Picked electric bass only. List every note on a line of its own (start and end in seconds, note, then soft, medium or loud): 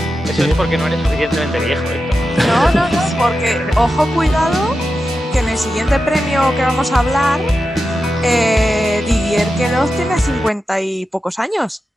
0.00 0.37 E2 medium
0.52 1.18 E2 medium
1.30 1.97 E2 medium
2.12 2.79 E2 loud
2.90 3.58 E2 medium
3.72 4.39 D#2 loud
4.52 5.19 D#2 medium
5.34 6.01 D#2 medium
6.14 6.81 D#2 medium
6.96 7.63 E2 loud
7.75 8.43 E2 medium
8.57 9.24 E2 medium
9.38 10.05 E2 medium
10.19 10.49 D#2 medium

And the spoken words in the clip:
Eso es eh, porque no eres suficientemente viejo, Héctor. No, no, no, no, porque, ojo, cuidado, que en el siguiente premio que vamos a hablar, eh, Didier Queloz tiene cincuenta y pocos años.